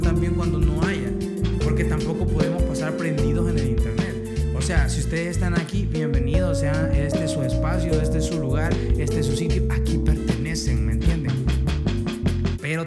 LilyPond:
<<
  \new Staff \with { instrumentName = "Tine electric piano" } { \time 4/4 \key f \major \tempo 4 = 76 <f f'>4 <g g'>4 <a a'>4 <c' c''>4 | a'2. r8 <bes bes'>8 | <cis' cis''>4 <dis' dis''>4 <ais ais'>4. <a a'>8~ | <a a'>4. r2 r8 | }
  \new Staff \with { instrumentName = "Tine electric piano" } { \time 4/4 \key f \major <g a e'>4. r2 r8 | <a bes f'>8 r2. r8 | r8 <f b dis'>4. r4 <b f' aes'>4 | r8 <a bes d' e'>8 r2 <a b f'>4 | }
  \new Staff \with { instrumentName = "Fingered electric bass" } { \clef bass \time 4/4 \key f \major f,,4. r16 a,,16 c,8 r16 f,,16 r4 | g,,4. d,8 bes,,8 r16 g,,16 r16 a,,16 r16 f,,16 | g,,4. ais,,8 b,,8 r16 g,,16 g,,4 | c,4. c,8 r16 c16 c,16 d,16 g,,16 r16 f,,8 | }
  \new DrumStaff \with { instrumentName = "Drums" } \drummode { \time 4/4 <hh bd>8 hh16 bd16 <hh sn>8 hh16 sn16 hh8 hh8 <hh sn>16 bd16 hh16 hh16 | hh8 hh16 bd16 <hh sn>8 hh16 sn16 <hh bd>8 hh8 <hh sn>8 hh16 <hh bd>16 | <hh bd>8 hh16 <hh bd>16 <hh sn>8 hh8 hh8 hh8 <hh sn>16 bd16 hh16 hh16 | hh8 hh16 <hh bd>16 <hh sn>8 hh8 <bd sn>16 sn16 sn16 sn16 sn16 sn16 sn16 sn16 | }
>>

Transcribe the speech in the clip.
también cuando no haya porque tampoco podemos pasar prendidos en el internet. O sea, si ustedes están aquí, bienvenidos, sea, este es su espacio, este es su lugar, este es su sitio, aquí pertenecen, ¿me entienden? Pero